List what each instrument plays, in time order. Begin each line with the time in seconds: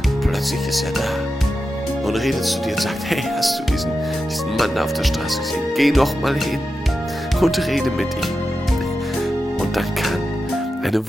Already playing: steel-string acoustic guitar C4 F4 G4
0.04 fretless electric bass C#2, steel-string acoustic guitar C#3, upright piano C#3, string section G#4 C#5 F5 A#5, soft synth lead G#4, kick, closed hi-hat
0.50 upright piano G#3, soft synth lead A#4, closed hi-hat
0.95 fretless electric bass C#2, steel-string acoustic guitar A#3 F4 G#4, upright piano A#3, soft synth lead C#5, cross-stick, closed hi-hat
1.41 upright piano G#3, soft synth lead C#5, kick, closed hi-hat
1.86 upright piano C#4, steel-string acoustic guitar F4, string section G#5, closed hi-hat
2.32 fretless electric bass F2, steel-string acoustic guitar A#3 F4 G#4, upright piano A#3, closed hi-hat
2.77 upright piano G#3, steel-string acoustic guitar G#4, cross-stick, closed hi-hat
3.22 steel-string acoustic guitar A#3, upright piano C#4, closed hi-hat
3.26 soft synth lead F5
3.68 fretless electric bass D#2, steel-string acoustic guitar D#3, upright piano D#3, string section A#4 D#5 A#5, soft synth lead D#5, kick, closed hi-hat
4.13 upright piano A#3, closed hi-hat
4.39 soft synth lead C#5
4.58 fretless electric bass D#2, steel-string acoustic guitar A#3 D#4 G#4, upright piano D#4, cross-stick, closed hi-hat
5.04 upright piano A#3, kick, closed hi-hat
5.27 soft synth lead C5, cross-stick
5.49 steel-string acoustic guitar D#4, upright piano G#4, soft synth lead A#4, closed hi-hat
5.95 fretless electric bass C#2, steel-string acoustic guitar A#3 D#4 G#4, upright piano D#4, kick, closed hi-hat
6.40 upright piano A#3, steel-string acoustic guitar G#4, cross-stick, closed hi-hat
6.86 fretless electric bass D#2, steel-string acoustic guitar A#3, upright piano G#4, soft synth lead F5, kick, closed hi-hat
7.31 fretless electric bass F1, steel-string acoustic guitar F2, upright piano F3, soft synth lead D#5, string section F5 C6, kick, closed hi-hat
7.77 upright piano C4, soft synth lead C5, closed hi-hat
8.22 fretless electric bass F1, upright piano F3, steel-string acoustic guitar G#3 C4 G#4, cross-stick, closed hi-hat
8.67 upright piano C4, soft synth lead A#4, kick, closed hi-hat
9.13 upright piano F3, steel-string acoustic guitar C4, soft synth lead G#4, string section A#5, closed hi-hat
9.58 fretless electric bass G#1, steel-string acoustic guitar G#3 C4 G#4, upright piano C4, closed hi-hat
10.04 upright piano F3, cross-stick, closed hi-hat
10.49 steel-string acoustic guitar G#3, upright piano C4, soft synth lead F5, closed hi-hat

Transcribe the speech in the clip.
Plötzlich ist er da und redet zu dir und sagt, hey, hast du diesen, diesen Mann da auf der Straße gesehen? Geh noch mal hin und rede mit ihm. Und dann kann eine